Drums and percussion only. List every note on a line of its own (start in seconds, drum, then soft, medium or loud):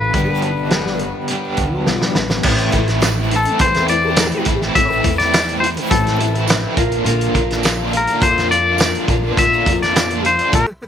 0.14 kick loud
0.14 closed hi-hat medium
0.42 closed hi-hat medium
0.70 snare medium
0.70 closed hi-hat medium
0.87 snare soft
0.99 closed hi-hat soft
1.28 closed hi-hat medium
1.57 kick medium
1.57 closed hi-hat medium
1.86 snare medium
2.02 snare medium
2.15 snare medium
2.30 snare medium
2.43 kick medium
2.43 crash loud
2.58 closed hi-hat soft
2.72 kick medium
2.72 closed hi-hat medium
2.87 snare soft
2.87 closed hi-hat soft
3.02 snare medium
3.02 closed hi-hat medium
3.02 tambourine medium
3.31 closed hi-hat medium
3.45 closed hi-hat soft
3.59 kick loud
3.59 closed hi-hat loud
3.74 snare soft
3.74 closed hi-hat soft
3.88 closed hi-hat medium
4.16 snare loud
4.16 closed hi-hat loud
4.16 tambourine medium
4.32 closed hi-hat soft
4.45 kick medium
4.45 closed hi-hat medium
4.62 snare soft
4.75 kick loud
4.75 closed hi-hat loud
5.04 kick medium
5.04 closed hi-hat medium
5.19 snare soft
5.19 closed hi-hat soft
5.33 snare loud
5.33 closed hi-hat loud
5.33 tambourine medium
5.49 closed hi-hat soft
5.64 closed hi-hat medium
5.77 closed hi-hat soft
5.91 kick loud
5.91 closed hi-hat loud
6.07 snare soft
6.07 closed hi-hat soft
6.20 closed hi-hat medium
6.35 closed hi-hat soft
6.48 snare loud
6.48 closed hi-hat loud
6.48 tambourine loud
6.77 kick loud
6.77 closed hi-hat medium
6.92 closed hi-hat soft
7.06 closed hi-hat medium
7.21 closed hi-hat medium
7.35 kick medium
7.35 closed hi-hat medium
7.51 snare soft
7.51 closed hi-hat soft
7.63 snare loud
7.63 closed hi-hat medium
7.63 tambourine medium
7.93 closed hi-hat medium
8.07 closed hi-hat soft
8.22 kick loud
8.22 closed hi-hat loud
8.38 snare soft
8.38 closed hi-hat soft
8.51 closed hi-hat medium
8.78 snare loud
8.78 closed hi-hat loud
8.78 tambourine loud
8.95 closed hi-hat soft
9.08 kick medium
9.08 closed hi-hat medium
9.37 kick loud
9.37 closed hi-hat loud
9.66 kick medium
9.66 closed hi-hat medium
9.82 snare soft
9.82 closed hi-hat soft
9.96 snare loud
9.96 closed hi-hat medium
9.96 tambourine loud
10.10 closed hi-hat soft
10.25 closed hi-hat medium
10.39 closed hi-hat soft
10.53 kick loud
10.53 closed hi-hat loud